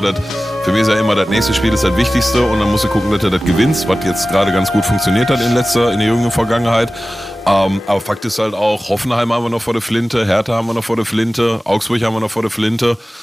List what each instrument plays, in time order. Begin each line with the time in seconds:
Already playing: upright bass A#1, grand piano D#3 G#3 C#4 F4 B4, string section C#4 G#4 D#5
0.30 snare, hi-hat pedal
0.34 flugelhorn C#5
0.97 muted upright bass stroke
1.28 upright bass C2, grand piano G3 A#3 C4, string section E4 A#4 G5, brush sweep
1.33 grand piano E4, flugelhorn A#4
1.65 flugelhorn C5
2.00 flugelhorn C#5
2.34 flugelhorn C5, snare, hi-hat pedal
3.41 grand piano F2 F3
3.46 upright bass F1, grand piano G#3 D#4, string section F4 D#5 G5, kick, crash
3.51 grand piano G4, flugelhorn F5
4.25 cymbal swell
4.64 grand piano A#4
4.72 grand piano D#5
4.81 grand piano G5
4.89 grand piano A#5
4.99 grand piano D#6
5.10 grand piano G6
5.22 grand piano A#6